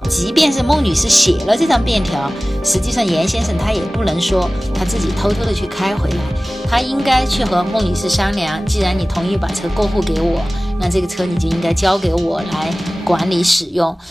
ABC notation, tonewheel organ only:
X:1
M:4/4
L:1/8
Q:"Swing 16ths" 1/4=89
K:Gphr
V:1 name="Tonewheel organ"
[G,B,DG]3 [G,B,DG]4- [G,B,DG] | [G,B,DG]3 [G,B,DG]4- [G,B,DG] | [A,CEg]3 [A,CEG]4- [A,CEG] | z8 |
z8 |]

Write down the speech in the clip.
即便是孟女士写了这张便条，实际上严先生他也不能说他自己偷偷的去开回来，他应该去和孟女士商量。既然你同意把车过户给我，那这个车你就应该交给我来管理使用。